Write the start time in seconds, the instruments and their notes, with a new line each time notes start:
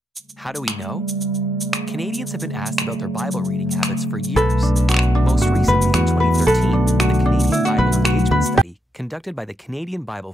0.15 ambient pad C#3 G3 A3, shaker
0.29 shaker
0.55 shaker
0.68 finger snap, shaker
0.82 shaker
1.08 shaker
1.21 shaker
1.34 shaker
1.61 shaker
1.73 finger snap, shaker
1.87 shaker
2.14 shaker
2.26 ambient pad F#3, shaker
2.40 shaker
2.66 shaker
2.78 finger snap, shaker
2.92 shaker
3.18 shaker
3.31 shaker
3.45 shaker
3.71 shaker
3.83 finger snap, shaker
3.97 shaker
4.24 shaker
4.36 fingered electric bass B1, ambient pad D3 B3, ukulele A4 B4, shaker
4.50 shaker
4.63 ukulele D4
4.76 shaker
4.89 ukulele F#4, finger snap, shaker
4.92 finger snap
4.94 finger snap
4.97 finger snap
4.99 finger snap, shaker
5.15 ukulele D4
5.29 shaker
5.42 fingered electric bass F#1, ukulele F#4, shaker
5.55 shaker
5.68 fingered electric bass F#1, ukulele B4
5.82 shaker
5.94 fingered electric bass E2, ukulele F#4, finger snap, shaker
6.08 shaker
6.20 ukulele B4
6.34 shaker
6.38 shaker
6.41 shaker
6.44 fingered electric bass B1, ukulele A4 B4, shaker
6.48 shaker
6.55 shaker
6.58 shaker
6.61 shaker
6.73 ukulele D4
6.88 shaker
7.00 ukulele F#4, finger snap, shaker
7.14 shaker
7.26 ukulele D4
7.40 shaker
7.43 shaker
7.47 shaker
7.50 ukulele E4, shaker
7.53 shaker
7.57 shaker
7.63 ukulele F#4, shaker
7.66 shaker
7.78 fingered electric bass B1, ukulele B4
7.92 shaker
8.04 ukulele F#4, finger snap, shaker
8.19 shaker
8.31 fingered electric bass D2, ukulele B4
8.46 shaker
8.57 fingered electric bass A1, ambient pad C#3 G3 A3, ukulele G4, kick